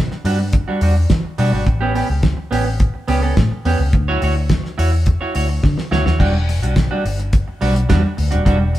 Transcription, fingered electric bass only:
0.24 0.60 G2 medium
0.81 1.05 E2 medium
1.10 1.22 E3 medium
1.39 1.50 B2 medium
1.52 1.64 G#1 medium
1.67 2.02 A1 loud
2.10 2.33 C#2 medium
2.52 2.87 A1 medium
3.08 3.32 C#2 medium
3.37 3.49 A2 loud
3.65 3.77 E2 medium
3.79 3.91 C#2 medium
3.93 4.17 D2 medium
4.22 4.57 D2 medium
4.79 5.14 E2 medium
5.36 5.59 D2 medium
5.64 5.75 D3 medium
5.92 6.03 D2 medium
6.06 6.18 D#2 medium
6.20 6.63 E1 medium
6.63 6.86 B1 medium
7.05 7.40 G1 medium
7.62 7.85 B1 medium
7.90 8.02 E2 loud
8.18 8.30 D2 loud
8.33 8.44 D#1 loud
8.46 8.79 E1 loud

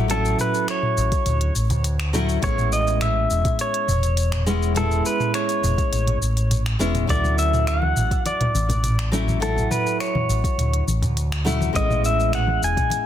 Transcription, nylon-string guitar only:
0.08 1.51 F#3 medium
0.08 1.52 A3 medium
0.08 1.52 C#4 medium
0.08 1.53 E4 medium
2.13 2.39 F#3 medium
2.13 2.39 A3 medium
2.13 2.40 C#4 medium
2.13 2.40 E4 loud
2.42 3.85 G#3 medium
2.42 3.85 B3 medium
2.42 3.85 C#4 medium
2.42 3.86 E4 medium
4.46 4.72 G#3 loud
4.46 4.73 B3 medium
4.46 4.73 C#4 medium
4.46 4.73 E4 loud
4.75 6.17 G#3 medium
4.75 6.18 B3 medium
4.75 6.18 C#4 medium
4.75 6.19 E4 medium
6.79 7.05 G#3 medium
6.79 7.05 B3 medium
6.79 7.06 C#4 medium
6.79 7.06 E4 loud
7.07 8.50 F#3 medium
7.07 8.51 A3 medium
7.07 8.51 C#4 medium
7.07 8.52 E4 medium
9.12 9.38 F#3 medium
9.12 9.38 A3 medium
9.12 9.38 C#4 medium
9.12 9.39 E4 loud
9.40 10.83 F#3 medium
9.40 10.84 A3 medium
9.40 10.84 C#4 medium
9.40 10.85 E4 medium
11.45 11.71 F#3 loud
11.45 11.71 A3 medium
11.45 11.72 C#4 medium
11.45 11.72 E4 loud
11.73 13.05 G#3 medium
11.73 13.05 B3 medium
11.73 13.05 C#4 medium
11.73 13.05 E4 medium

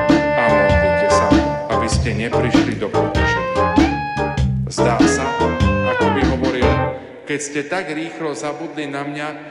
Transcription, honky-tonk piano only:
0.48 0.59 D4 medium
0.48 0.59 G4 medium
0.48 0.59 G#4 medium
0.48 0.59 C5 medium
1.09 1.20 D4 medium
1.09 1.20 G4 medium
1.09 1.20 G#4 medium
1.09 1.21 C5 loud
1.71 1.81 D4 medium
1.71 1.82 G4 medium
1.71 1.82 G#4 medium
1.71 1.82 C5 medium
2.32 2.42 D#4 medium
2.32 2.43 G4 medium
2.32 2.43 A4 medium
2.32 2.43 D5 medium
2.93 3.04 D#4 medium
2.93 3.04 G4 medium
2.93 3.05 A4 medium
2.93 3.05 D5 loud
3.55 3.66 D4 medium
3.55 3.66 G4 medium
3.55 3.66 G#4 medium
3.55 3.66 C5 medium
4.17 4.27 D4 medium
4.17 4.27 G4 medium
4.17 4.28 G#4 medium
4.17 4.28 A#4 medium
4.77 4.88 D4 medium
4.77 4.88 E4 medium
4.77 4.89 A4 medium
4.77 4.89 A#4 medium
5.39 5.49 D4 medium
5.39 5.50 E4 medium
5.39 5.50 A4 medium
5.39 5.50 A#4 medium
5.99 6.10 D4 medium
5.99 6.11 E4 medium
5.99 6.11 A4 medium
5.99 6.11 A#4 medium
6.62 6.81 D4 medium
6.62 6.81 D#4 medium
6.62 6.81 G4 medium
6.62 6.81 A4 medium

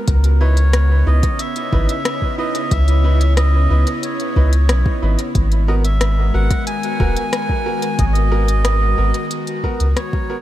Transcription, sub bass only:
0.08 1.03 C#2 loud
1.07 1.21 C#2 medium
1.73 1.87 G#1 loud
2.72 3.67 C#2 loud
3.70 3.85 C#2 medium
4.36 4.71 C#2 loud
4.69 4.84 B1 medium
5.02 5.17 G#1 medium
5.35 6.31 G#1 loud
6.34 6.49 G#1 medium
7.00 7.15 D#1 loud
7.99 8.95 G#1 loud
8.98 9.12 G#1 medium
9.80 9.95 C#2 medium

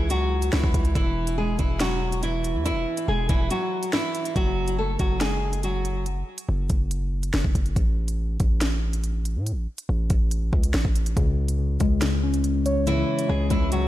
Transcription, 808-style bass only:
0.00 0.50 C#2 loud
0.53 0.63 C#2 loud
0.64 0.73 C#2 loud
0.74 0.95 C#2 loud
0.95 1.57 E1 loud
1.59 2.56 E1 loud
2.55 2.72 E2 loud
2.71 2.86 E1 loud
3.08 3.29 E1 loud
3.29 3.50 E1 loud
4.36 4.97 F#1 loud
5.00 6.23 F#1 loud
6.49 6.69 F#1 loud
6.70 7.31 F#1 loud
7.34 7.44 F#1 loud
7.45 7.54 F#1 loud
7.55 7.75 F#1 loud
7.76 8.38 A1 loud
8.40 9.37 A1 loud
9.36 9.53 A2 loud
9.52 9.67 A1 loud
9.89 10.09 A1 loud
10.10 10.51 A1 loud
10.53 10.73 C#2 loud
10.74 10.84 A1 loud
10.85 11.15 A1 loud
11.17 11.78 C#2 loud
11.81 13.04 C#2 loud
13.29 13.50 C#2 loud
13.51 13.87 C#2 loud

